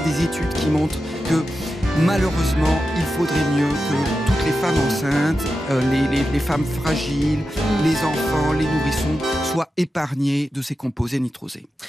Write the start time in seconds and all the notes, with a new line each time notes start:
Already playing: D2 D3 G3 B3 F4
0.07 B3 D4 F4 G4 B4 D5 G5, ride
0.20 F2 G2 F3 B3 D4, ride
0.42 kick, ride
0.55 E2 G2 F3 B3 D4, snare, hi-hat pedal, ride
0.77 ride
0.90 D2 D3 A3 C4 F4 A4, ride
1.02 snare
1.13 snare
1.25 C2 D3 C4 F4 A4, snare, hi-hat pedal, ride
1.47 ride
1.60 G1 G2 D3 F3 G3 B3 D4, snare
1.82 F3 B3 D4 F4 G4 D5, kick, crash
1.95 B1 G2 F3 B3 D4, hi-hat pedal
2.18 kick, crash
2.29 C2 A#2 C3 G3 A#3 C4 E4 G4 A#4 E5
2.33 E4
2.51 A#2 E3 A3 G4 C5 E5 A5
2.65 D2 C3 G3 A#3 E4, snare, hi-hat pedal, ride
2.88 ride
2.99 E2 C3 G3 A#3 E4 G4 A#4 C5 G5, ride
3.04 E4
3.23 A#3 E4 G4 A#4 C5 G5
3.35 F2 C3 G3 A#3 E4, snare, hi-hat pedal, ride
3.58 A3 F4 A#4 D5 A5, ride
3.70 G2 C3 G3 A#3 E4 G4 A#4 C5 G5, ride
3.93 E3 G3 A#3 G4 C5 E5 A#5
4.02 A#2 C3 F4 A#4 D5 G#5 A5, snare, hi-hat pedal, ride
4.06 G3 A3 A#3 E4
4.28 A#3 E4 G4 A#4 C5 G5, kick, crash
4.40 C3 G3 A#3 E4
4.63 A#3 E4 G4 A#4 C5 G5
4.76 A2 C3 G3 A#3 E4, snare, hi-hat pedal, ride
4.99 muted upright bass stroke
5.10 G2 D3 F3 B3 D4 F4 G4 B4 F5, snare, ride
5.34 C4 E4 F4 A4 E5, kick
5.45 E2 G2 F3 B3 D4 F4, snare, hi-hat pedal, ride
5.50 D4 G4 B4 F5
5.69 B3 D4 F4 G4 B4 D5 G5
5.81 D2 G2 F3 B3 D4, ride
6.16 C2 G2 F3 B3 D4, snare, hi-hat pedal, ride
6.39 ride
6.51 B1 B2 F3 A3 B3, ride
6.56 D4
6.85 A1 B2 F3 A3 D4, snare, hi-hat pedal, ride
7.09 ride
7.20 G#1 E3 G#3 C4 D4 E4, ride
7.24 G#4
7.42 muted upright bass stroke
7.55 G1 E3 C4 D4 G#4 C5 G5, snare, hi-hat pedal, ride
7.78 muted upright bass stroke, ride
7.91 A1 A2 C3 E3 G3 A3 C4 E4 G4 C5 E5 A5, ride
8.13 C4 E4 G4 A4 C5 G5, snare, ride
8.26 B1 A2 G3 C4 E4, hi-hat pedal
8.49 ride
8.61 C2 A2 C3 E3 G3 A3 C4 E4 G4 C5 E5 A5, ride
8.96 D2 A2 G3 C4 E4, snare, hi-hat pedal, ride
9.20 C4 E4 G4 A4 C5 G5, ride
9.31 E2 A2 G3 C4 E4, ride